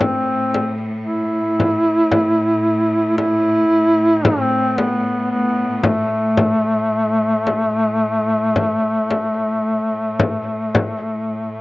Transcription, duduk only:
0.01 0.81 C4 medium
1.06 3.14 E4 medium
3.17 4.27 E4 loud
4.25 4.80 C4 loud
4.78 5.30 B3 medium
5.31 5.77 B3 medium
5.77 5.85 B3 medium
5.83 11.60 A3 medium

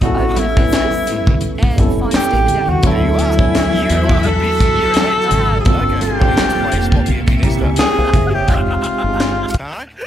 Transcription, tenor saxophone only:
0.03 0.40 F#4 medium
0.39 1.79 E4 loud
2.16 2.71 G4 loud
2.69 2.88 F#4 medium
2.86 4.28 E4 loud
4.26 5.60 A4 loud
5.60 5.68 G#4 medium
5.67 6.02 A4 loud
6.03 7.39 G4 loud
7.79 8.35 G#4 loud
8.34 8.52 G4 loud
8.50 9.59 F4 medium

